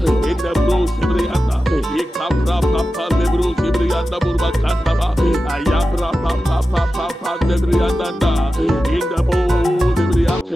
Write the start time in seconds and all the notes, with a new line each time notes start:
0.07 B1 A3 C#4 E4 F#4 A4, kick, high agogo, shaker
0.23 A4, shaker
0.39 C#5, shaker
0.55 A1 A3 C#4 E4 F#4 D5, kick, cross-stick, high agogo, shaker
0.70 low woodblock, shaker
0.87 high agogo, shaker
1.02 C#2 A3 C#4 E4 F#4 B4 C#5, kick
1.19 cross-stick, high agogo, shaker
1.34 B1 A4, shaker
1.51 shaker
1.66 C#5, kick, cross-stick
1.83 A4, high agogo, shaker
1.99 cross-stick, shaker
2.14 C#5, high agogo, shaker
2.30 B1 A3 C#4 D4 F#4 B4, cross-stick
2.46 shaker
2.62 A3 C#4 D4 F#4 A4, kick, high agogo, shaker
2.78 A4, shaker
2.94 D5, shaker
3.10 A1 A3 C#4 D4 F#4 E5, kick, cross-stick, high agogo, shaker
3.25 low woodblock, shaker
3.42 high agogo, shaker
3.58 B1 A3 C#4 D4 F#4 B4 D5, kick
3.74 cross-stick, high agogo, shaker
3.90 A4 B4, shaker
4.07 shaker
4.21 B1 D5, kick, cross-stick
4.38 A4 B4, high agogo, shaker
4.54 A1, cross-stick, shaker
4.69 E5, high agogo, shaker
4.86 A1 D5, cross-stick
5.02 shaker
5.17 B1 G3 B3 D4 F#4 B4, kick, high agogo, shaker
5.33 A4, shaker
5.49 B4, shaker
5.66 G1 G3 B3 D4 F#4 D5, kick, cross-stick, high agogo, shaker
5.80 low woodblock, shaker
5.98 high agogo, shaker
6.13 B1 G3 B3 D4 F#4 A4 B4, kick
6.30 cross-stick, high agogo, shaker
6.45 B1 G4, shaker
6.62 shaker
6.77 B4, kick, cross-stick
6.94 G4, high agogo, shaker
7.09 cross-stick, shaker
7.24 B4, high agogo, shaker
7.41 B1 G3 B3 C#4 E4 A4, cross-stick
7.57 shaker
7.73 G3 B3 C#4 E4 A4, kick, high agogo, shaker
7.89 G4, shaker
8.05 G4, shaker
8.21 A1 G3 B3 C#4 E4 E5, kick, cross-stick, high agogo, shaker
8.36 low woodblock, shaker
8.53 high agogo, shaker
8.68 B1 G3 B3 C#4 E4 A4 C#5, kick
8.85 cross-stick, high agogo, shaker
9.01 B4, shaker
9.17 B1, shaker
9.32 A4, kick, cross-stick, shaker
9.49 A1 A4 B4, high agogo, shaker
9.64 high tom, low woodblock, shaker
9.80 A1 C#5, mid tom, high agogo, shaker
9.96 G3 B3 C#4 E4 A4, mid tom, shaker
10.12 A1, floor tom, shaker
10.28 B1 A3 C#4 E4 F#4 A4, kick, downlifter, high agogo, shaker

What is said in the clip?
In the buru sibrianda. Ayabra papa lebro sibriyanda burba kandaba. Ayabra papa papa pandebriyanda. İndebo lebriya.